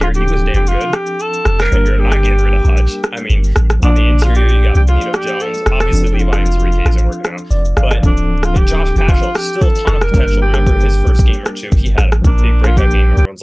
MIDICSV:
0, 0, Header, 1, 5, 480
1, 0, Start_track
1, 0, Key_signature, -1, "minor"
1, 0, Tempo, 526316
1, 1568, Time_signature, 4, 2, 24, 8
1, 12087, End_track
2, 0, Start_track
2, 0, Title_t, "Alto saxophone"
2, 0, Program_c, 0, 65
2, 27, Note_on_c, 0, 65, 86
2, 76, Note_off_c, 0, 65, 0
2, 141, Note_on_c, 0, 67, 88
2, 474, Note_off_c, 0, 67, 0
2, 506, Note_on_c, 0, 67, 88
2, 622, Note_on_c, 0, 65, 87
2, 635, Note_off_c, 0, 67, 0
2, 862, Note_on_c, 0, 67, 88
2, 876, Note_off_c, 0, 65, 0
2, 1103, Note_on_c, 0, 69, 100
2, 1116, Note_off_c, 0, 67, 0
2, 1460, Note_off_c, 0, 69, 0
2, 1469, Note_on_c, 0, 70, 110
2, 1821, Note_on_c, 0, 67, 97
2, 1835, Note_off_c, 0, 70, 0
2, 2774, Note_off_c, 0, 67, 0
2, 3499, Note_on_c, 0, 62, 82
2, 3860, Note_on_c, 0, 65, 90
2, 3874, Note_off_c, 0, 62, 0
2, 3969, Note_off_c, 0, 65, 0
2, 3975, Note_on_c, 0, 67, 99
2, 4311, Note_off_c, 0, 67, 0
2, 4340, Note_on_c, 0, 67, 92
2, 4390, Note_off_c, 0, 67, 0
2, 4455, Note_on_c, 0, 65, 91
2, 4698, Note_on_c, 0, 67, 93
2, 4711, Note_off_c, 0, 65, 0
2, 4937, Note_on_c, 0, 69, 104
2, 4950, Note_off_c, 0, 67, 0
2, 5297, Note_off_c, 0, 69, 0
2, 5301, Note_on_c, 0, 69, 108
2, 5595, Note_on_c, 0, 67, 60
2, 5608, Note_off_c, 0, 69, 0
2, 5653, Note_on_c, 0, 65, 90
2, 5667, Note_off_c, 0, 67, 0
2, 6610, Note_off_c, 0, 65, 0
2, 7339, Note_on_c, 0, 62, 81
2, 7703, Note_on_c, 0, 65, 90
2, 7717, Note_off_c, 0, 62, 0
2, 7818, Note_on_c, 0, 67, 90
2, 7832, Note_off_c, 0, 65, 0
2, 8178, Note_off_c, 0, 67, 0
2, 8183, Note_on_c, 0, 67, 94
2, 8295, Note_on_c, 0, 65, 89
2, 8308, Note_off_c, 0, 67, 0
2, 8534, Note_on_c, 0, 67, 90
2, 8548, Note_off_c, 0, 65, 0
2, 8777, Note_on_c, 0, 69, 107
2, 8791, Note_off_c, 0, 67, 0
2, 9143, Note_on_c, 0, 70, 108
2, 9157, Note_off_c, 0, 69, 0
2, 9493, Note_off_c, 0, 70, 0
2, 9499, Note_on_c, 0, 67, 94
2, 10417, Note_off_c, 0, 67, 0
2, 11173, Note_on_c, 0, 62, 80
2, 11543, Note_on_c, 0, 65, 89
2, 11556, Note_off_c, 0, 62, 0
2, 11647, Note_off_c, 0, 65, 0
2, 11653, Note_on_c, 0, 67, 95
2, 11990, Note_off_c, 0, 67, 0
2, 12019, Note_on_c, 0, 67, 100
2, 12087, Note_off_c, 0, 67, 0
2, 12087, End_track
3, 0, Start_track
3, 0, Title_t, "Tine electric piano"
3, 0, Program_c, 1, 4
3, 0, Control_c, 1, 64, 127
3, 0, Note_on_c, 1, 53, 65
3, 0, Note_on_c, 1, 60, 56
3, 0, Note_on_c, 1, 62, 58
3, 0, Note_on_c, 1, 69, 71
3, 1520, Note_off_c, 1, 53, 0
3, 1528, Note_off_c, 1, 60, 0
3, 1535, Note_off_c, 1, 62, 0
3, 1543, Note_off_c, 1, 69, 0
3, 1546, Note_on_c, 1, 55, 67
3, 1562, Note_on_c, 1, 58, 58
3, 1576, Note_on_c, 1, 62, 60
3, 1581, Control_c, 1, 64, 0
3, 1592, Note_on_c, 1, 70, 74
3, 1763, Control_c, 1, 64, 127
3, 3440, Note_off_c, 1, 55, 0
3, 3448, Note_off_c, 1, 58, 0
3, 3455, Note_off_c, 1, 62, 0
3, 3463, Note_off_c, 1, 70, 0
3, 3464, Note_on_c, 1, 53, 67
3, 3480, Note_on_c, 1, 58, 61
3, 3496, Note_on_c, 1, 62, 58
3, 3499, Control_c, 1, 64, 0
3, 3510, Note_on_c, 1, 74, 68
3, 3682, Control_c, 1, 64, 127
3, 5359, Note_off_c, 1, 53, 0
3, 5367, Note_off_c, 1, 58, 0
3, 5375, Note_off_c, 1, 62, 0
3, 5382, Note_off_c, 1, 74, 0
3, 5384, Note_on_c, 1, 53, 63
3, 5399, Note_on_c, 1, 60, 57
3, 5414, Note_on_c, 1, 62, 60
3, 5419, Control_c, 1, 64, 0
3, 5429, Note_on_c, 1, 69, 70
3, 5606, Control_c, 1, 64, 127
3, 6845, Note_on_c, 1, 74, 69
3, 7069, Note_off_c, 1, 74, 0
3, 7085, Note_on_c, 1, 77, 74
3, 7279, Note_off_c, 1, 53, 0
3, 7287, Note_off_c, 1, 60, 0
3, 7294, Note_off_c, 1, 62, 0
3, 7302, Note_off_c, 1, 69, 0
3, 7302, Note_on_c, 1, 52, 52
3, 7309, Note_off_c, 1, 77, 0
3, 7317, Note_on_c, 1, 60, 62
3, 7333, Note_on_c, 1, 62, 58
3, 7339, Control_c, 1, 64, 0
3, 7349, Note_on_c, 1, 69, 73
3, 7359, Note_on_c, 1, 53, 65
3, 7375, Note_off_c, 1, 52, 0
3, 7500, Control_c, 1, 64, 127
3, 9206, Note_off_c, 1, 60, 0
3, 9214, Note_off_c, 1, 62, 0
3, 9222, Note_off_c, 1, 69, 0
3, 9223, Note_on_c, 1, 55, 66
3, 9227, Note_off_c, 1, 53, 0
3, 9236, Note_on_c, 1, 58, 60
3, 9252, Note_on_c, 1, 62, 61
3, 9261, Control_c, 1, 64, 0
3, 9268, Note_on_c, 1, 70, 73
3, 9416, Control_c, 1, 64, 127
3, 11119, Note_off_c, 1, 55, 0
3, 11125, Note_off_c, 1, 58, 0
3, 11133, Note_off_c, 1, 62, 0
3, 11141, Note_off_c, 1, 70, 0
3, 11143, Note_on_c, 1, 53, 64
3, 11160, Note_on_c, 1, 58, 63
3, 11176, Note_on_c, 1, 60, 48
3, 11180, Control_c, 1, 64, 0
3, 11190, Note_on_c, 1, 70, 73
3, 11232, Note_off_c, 1, 60, 0
3, 11232, Note_on_c, 1, 62, 62
3, 11337, Control_c, 1, 64, 127
3, 12087, Note_off_c, 1, 53, 0
3, 12087, Note_off_c, 1, 58, 0
3, 12087, Note_off_c, 1, 62, 0
3, 12087, Note_off_c, 1, 70, 0
3, 12087, End_track
4, 0, Start_track
4, 0, Title_t, "Sub bass"
4, 0, Program_c, 2, 38
4, 0, Note_on_c, 2, 26, 111
4, 456, Note_off_c, 2, 26, 0
4, 493, Note_on_c, 2, 29, 85
4, 701, Note_off_c, 2, 29, 0
4, 1329, Note_on_c, 2, 29, 97
4, 1537, Note_off_c, 2, 29, 0
4, 1570, Note_on_c, 2, 31, 108
4, 2377, Note_off_c, 2, 31, 0
4, 2414, Note_on_c, 2, 34, 81
4, 2622, Note_off_c, 2, 34, 0
4, 3008, Note_on_c, 2, 31, 100
4, 3216, Note_off_c, 2, 31, 0
4, 3248, Note_on_c, 2, 33, 96
4, 3456, Note_off_c, 2, 33, 0
4, 3489, Note_on_c, 2, 34, 113
4, 4297, Note_off_c, 2, 34, 0
4, 4333, Note_on_c, 2, 36, 83
4, 4541, Note_off_c, 2, 36, 0
4, 5165, Note_on_c, 2, 28, 91
4, 5375, Note_off_c, 2, 28, 0
4, 5406, Note_on_c, 2, 29, 111
4, 6215, Note_off_c, 2, 29, 0
4, 6251, Note_on_c, 2, 33, 96
4, 6460, Note_off_c, 2, 33, 0
4, 6845, Note_on_c, 2, 29, 94
4, 7055, Note_off_c, 2, 29, 0
4, 7085, Note_on_c, 2, 31, 91
4, 7295, Note_off_c, 2, 31, 0
4, 7326, Note_on_c, 2, 26, 107
4, 8135, Note_off_c, 2, 26, 0
4, 8170, Note_on_c, 2, 29, 89
4, 8380, Note_off_c, 2, 29, 0
4, 9006, Note_on_c, 2, 29, 94
4, 9215, Note_off_c, 2, 29, 0
4, 9246, Note_on_c, 2, 31, 109
4, 10055, Note_off_c, 2, 31, 0
4, 10091, Note_on_c, 2, 34, 80
4, 10300, Note_off_c, 2, 34, 0
4, 10689, Note_on_c, 2, 31, 101
4, 10897, Note_off_c, 2, 31, 0
4, 10927, Note_on_c, 2, 33, 94
4, 11136, Note_off_c, 2, 33, 0
4, 11167, Note_on_c, 2, 34, 119
4, 11975, Note_off_c, 2, 34, 0
4, 12012, Note_on_c, 2, 36, 86
4, 12087, Note_off_c, 2, 36, 0
4, 12087, End_track
5, 0, Start_track
5, 0, Title_t, "Drums"
5, 11, Note_on_c, 9, 37, 85
5, 13, Note_on_c, 9, 82, 55
5, 103, Note_off_c, 9, 37, 0
5, 104, Note_off_c, 9, 82, 0
5, 129, Note_on_c, 9, 82, 67
5, 220, Note_off_c, 9, 82, 0
5, 252, Note_on_c, 9, 82, 50
5, 343, Note_off_c, 9, 82, 0
5, 494, Note_on_c, 9, 82, 51
5, 585, Note_off_c, 9, 82, 0
5, 607, Note_on_c, 9, 82, 64
5, 698, Note_off_c, 9, 82, 0
5, 736, Note_on_c, 9, 82, 51
5, 827, Note_off_c, 9, 82, 0
5, 847, Note_on_c, 9, 82, 51
5, 851, Note_on_c, 9, 37, 91
5, 938, Note_off_c, 9, 82, 0
5, 942, Note_off_c, 9, 37, 0
5, 970, Note_on_c, 9, 82, 47
5, 1061, Note_off_c, 9, 82, 0
5, 1089, Note_on_c, 9, 82, 70
5, 1180, Note_off_c, 9, 82, 0
5, 1216, Note_on_c, 9, 82, 61
5, 1308, Note_off_c, 9, 82, 0
5, 1325, Note_on_c, 9, 37, 98
5, 1329, Note_on_c, 9, 82, 59
5, 1416, Note_off_c, 9, 37, 0
5, 1420, Note_off_c, 9, 82, 0
5, 1454, Note_on_c, 9, 82, 56
5, 1455, Note_on_c, 9, 37, 96
5, 1545, Note_off_c, 9, 82, 0
5, 1547, Note_off_c, 9, 37, 0
5, 1568, Note_on_c, 9, 82, 74
5, 1659, Note_off_c, 9, 82, 0
5, 1693, Note_on_c, 9, 82, 53
5, 1784, Note_off_c, 9, 82, 0
5, 1931, Note_on_c, 9, 37, 84
5, 1932, Note_on_c, 9, 82, 56
5, 2022, Note_off_c, 9, 37, 0
5, 2023, Note_off_c, 9, 82, 0
5, 2048, Note_on_c, 9, 82, 69
5, 2140, Note_off_c, 9, 82, 0
5, 2174, Note_on_c, 9, 82, 51
5, 2265, Note_off_c, 9, 82, 0
5, 2414, Note_on_c, 9, 82, 54
5, 2505, Note_off_c, 9, 82, 0
5, 2526, Note_on_c, 9, 82, 61
5, 2617, Note_off_c, 9, 82, 0
5, 2654, Note_on_c, 9, 82, 52
5, 2745, Note_off_c, 9, 82, 0
5, 2767, Note_on_c, 9, 82, 51
5, 2771, Note_on_c, 9, 37, 95
5, 2858, Note_off_c, 9, 82, 0
5, 2862, Note_off_c, 9, 37, 0
5, 2889, Note_on_c, 9, 82, 49
5, 2981, Note_off_c, 9, 82, 0
5, 3008, Note_on_c, 9, 82, 68
5, 3100, Note_off_c, 9, 82, 0
5, 3135, Note_on_c, 9, 82, 59
5, 3226, Note_off_c, 9, 82, 0
5, 3244, Note_on_c, 9, 37, 100
5, 3247, Note_on_c, 9, 82, 58
5, 3335, Note_off_c, 9, 37, 0
5, 3338, Note_off_c, 9, 82, 0
5, 3373, Note_on_c, 9, 82, 59
5, 3374, Note_on_c, 9, 37, 98
5, 3464, Note_off_c, 9, 82, 0
5, 3466, Note_off_c, 9, 37, 0
5, 3486, Note_on_c, 9, 82, 76
5, 3577, Note_off_c, 9, 82, 0
5, 3611, Note_on_c, 9, 82, 52
5, 3702, Note_off_c, 9, 82, 0
5, 3849, Note_on_c, 9, 37, 88
5, 3851, Note_on_c, 9, 82, 55
5, 3941, Note_off_c, 9, 37, 0
5, 3942, Note_off_c, 9, 82, 0
5, 3965, Note_on_c, 9, 82, 67
5, 4056, Note_off_c, 9, 82, 0
5, 4091, Note_on_c, 9, 82, 52
5, 4182, Note_off_c, 9, 82, 0
5, 4331, Note_on_c, 9, 82, 53
5, 4423, Note_off_c, 9, 82, 0
5, 4444, Note_on_c, 9, 82, 65
5, 4535, Note_off_c, 9, 82, 0
5, 4570, Note_on_c, 9, 82, 52
5, 4661, Note_off_c, 9, 82, 0
5, 4683, Note_on_c, 9, 82, 50
5, 4687, Note_on_c, 9, 37, 92
5, 4774, Note_off_c, 9, 82, 0
5, 4778, Note_off_c, 9, 37, 0
5, 4806, Note_on_c, 9, 82, 51
5, 4897, Note_off_c, 9, 82, 0
5, 4924, Note_on_c, 9, 82, 67
5, 5015, Note_off_c, 9, 82, 0
5, 5052, Note_on_c, 9, 82, 59
5, 5143, Note_off_c, 9, 82, 0
5, 5163, Note_on_c, 9, 37, 100
5, 5166, Note_on_c, 9, 82, 58
5, 5254, Note_off_c, 9, 37, 0
5, 5257, Note_off_c, 9, 82, 0
5, 5291, Note_on_c, 9, 82, 59
5, 5293, Note_on_c, 9, 37, 96
5, 5383, Note_off_c, 9, 82, 0
5, 5384, Note_off_c, 9, 37, 0
5, 5405, Note_on_c, 9, 82, 73
5, 5496, Note_off_c, 9, 82, 0
5, 5531, Note_on_c, 9, 82, 54
5, 5622, Note_off_c, 9, 82, 0
5, 5645, Note_on_c, 9, 82, 50
5, 5737, Note_off_c, 9, 82, 0
5, 5770, Note_on_c, 9, 37, 87
5, 5771, Note_on_c, 9, 82, 56
5, 5861, Note_off_c, 9, 37, 0
5, 5863, Note_off_c, 9, 82, 0
5, 5889, Note_on_c, 9, 82, 70
5, 5980, Note_off_c, 9, 82, 0
5, 6013, Note_on_c, 9, 82, 52
5, 6105, Note_off_c, 9, 82, 0
5, 6129, Note_on_c, 9, 82, 54
5, 6220, Note_off_c, 9, 82, 0
5, 6254, Note_on_c, 9, 82, 53
5, 6255, Note_on_c, 9, 37, 81
5, 6345, Note_off_c, 9, 82, 0
5, 6346, Note_off_c, 9, 37, 0
5, 6366, Note_on_c, 9, 82, 62
5, 6458, Note_off_c, 9, 82, 0
5, 6495, Note_on_c, 9, 82, 52
5, 6586, Note_off_c, 9, 82, 0
5, 6604, Note_on_c, 9, 82, 49
5, 6609, Note_on_c, 9, 37, 91
5, 6696, Note_off_c, 9, 82, 0
5, 6700, Note_off_c, 9, 37, 0
5, 6729, Note_on_c, 9, 82, 51
5, 6820, Note_off_c, 9, 82, 0
5, 6848, Note_on_c, 9, 82, 69
5, 6939, Note_off_c, 9, 82, 0
5, 6976, Note_on_c, 9, 82, 61
5, 7067, Note_off_c, 9, 82, 0
5, 7084, Note_on_c, 9, 37, 100
5, 7088, Note_on_c, 9, 82, 55
5, 7175, Note_off_c, 9, 37, 0
5, 7179, Note_off_c, 9, 82, 0
5, 7213, Note_on_c, 9, 82, 60
5, 7215, Note_on_c, 9, 37, 98
5, 7304, Note_off_c, 9, 82, 0
5, 7306, Note_off_c, 9, 37, 0
5, 7326, Note_on_c, 9, 36, 108
5, 7326, Note_on_c, 9, 82, 71
5, 7417, Note_off_c, 9, 36, 0
5, 7417, Note_off_c, 9, 82, 0
5, 7451, Note_on_c, 9, 82, 55
5, 7542, Note_off_c, 9, 82, 0
5, 7688, Note_on_c, 9, 37, 88
5, 7689, Note_on_c, 9, 82, 54
5, 7779, Note_off_c, 9, 37, 0
5, 7780, Note_off_c, 9, 82, 0
5, 7806, Note_on_c, 9, 36, 86
5, 7806, Note_on_c, 9, 82, 67
5, 7897, Note_off_c, 9, 36, 0
5, 7898, Note_off_c, 9, 82, 0
5, 7931, Note_on_c, 9, 82, 53
5, 8022, Note_off_c, 9, 82, 0
5, 8172, Note_on_c, 9, 82, 51
5, 8263, Note_off_c, 9, 82, 0
5, 8285, Note_on_c, 9, 36, 102
5, 8285, Note_on_c, 9, 82, 61
5, 8376, Note_off_c, 9, 36, 0
5, 8376, Note_off_c, 9, 82, 0
5, 8414, Note_on_c, 9, 82, 52
5, 8505, Note_off_c, 9, 82, 0
5, 8526, Note_on_c, 9, 82, 51
5, 8530, Note_on_c, 9, 37, 90
5, 8617, Note_off_c, 9, 82, 0
5, 8621, Note_off_c, 9, 37, 0
5, 8649, Note_on_c, 9, 82, 50
5, 8740, Note_off_c, 9, 82, 0
5, 8767, Note_on_c, 9, 82, 69
5, 8769, Note_on_c, 9, 36, 86
5, 8858, Note_off_c, 9, 82, 0
5, 8860, Note_off_c, 9, 36, 0
5, 8893, Note_on_c, 9, 82, 58
5, 8985, Note_off_c, 9, 82, 0
5, 9004, Note_on_c, 9, 37, 98
5, 9007, Note_on_c, 9, 82, 60
5, 9095, Note_off_c, 9, 37, 0
5, 9098, Note_off_c, 9, 82, 0
5, 9132, Note_on_c, 9, 82, 59
5, 9133, Note_on_c, 9, 37, 97
5, 9223, Note_off_c, 9, 82, 0
5, 9224, Note_off_c, 9, 37, 0
5, 9246, Note_on_c, 9, 36, 113
5, 9246, Note_on_c, 9, 82, 72
5, 9337, Note_off_c, 9, 36, 0
5, 9337, Note_off_c, 9, 82, 0
5, 9372, Note_on_c, 9, 82, 55
5, 9463, Note_off_c, 9, 82, 0
5, 9610, Note_on_c, 9, 37, 85
5, 9612, Note_on_c, 9, 82, 57
5, 9701, Note_off_c, 9, 37, 0
5, 9703, Note_off_c, 9, 82, 0
5, 9726, Note_on_c, 9, 36, 86
5, 9727, Note_on_c, 9, 82, 71
5, 9818, Note_off_c, 9, 36, 0
5, 9819, Note_off_c, 9, 82, 0
5, 9853, Note_on_c, 9, 82, 53
5, 9944, Note_off_c, 9, 82, 0
5, 10093, Note_on_c, 9, 82, 51
5, 10184, Note_off_c, 9, 82, 0
5, 10206, Note_on_c, 9, 36, 102
5, 10207, Note_on_c, 9, 82, 65
5, 10297, Note_off_c, 9, 36, 0
5, 10298, Note_off_c, 9, 82, 0
5, 10335, Note_on_c, 9, 82, 52
5, 10427, Note_off_c, 9, 82, 0
5, 10447, Note_on_c, 9, 82, 51
5, 10451, Note_on_c, 9, 37, 88
5, 10538, Note_off_c, 9, 82, 0
5, 10542, Note_off_c, 9, 37, 0
5, 10569, Note_on_c, 9, 82, 49
5, 10660, Note_off_c, 9, 82, 0
5, 10687, Note_on_c, 9, 82, 68
5, 10689, Note_on_c, 9, 36, 92
5, 10778, Note_off_c, 9, 82, 0
5, 10780, Note_off_c, 9, 36, 0
5, 10813, Note_on_c, 9, 82, 58
5, 10905, Note_off_c, 9, 82, 0
5, 10925, Note_on_c, 9, 37, 98
5, 10928, Note_on_c, 9, 82, 60
5, 11016, Note_off_c, 9, 37, 0
5, 11019, Note_off_c, 9, 82, 0
5, 11053, Note_on_c, 9, 82, 55
5, 11055, Note_on_c, 9, 37, 95
5, 11145, Note_off_c, 9, 82, 0
5, 11146, Note_off_c, 9, 37, 0
5, 11167, Note_on_c, 9, 36, 112
5, 11168, Note_on_c, 9, 82, 74
5, 11258, Note_off_c, 9, 36, 0
5, 11259, Note_off_c, 9, 82, 0
5, 11291, Note_on_c, 9, 82, 52
5, 11382, Note_off_c, 9, 82, 0
5, 11528, Note_on_c, 9, 37, 89
5, 11529, Note_on_c, 9, 82, 57
5, 11619, Note_off_c, 9, 37, 0
5, 11621, Note_off_c, 9, 82, 0
5, 11647, Note_on_c, 9, 36, 85
5, 11647, Note_on_c, 9, 82, 67
5, 11738, Note_off_c, 9, 36, 0
5, 11739, Note_off_c, 9, 82, 0
5, 11772, Note_on_c, 9, 82, 51
5, 11863, Note_off_c, 9, 82, 0
5, 12012, Note_on_c, 9, 82, 52
5, 12087, Note_off_c, 9, 82, 0
5, 12087, End_track
0, 0, End_of_file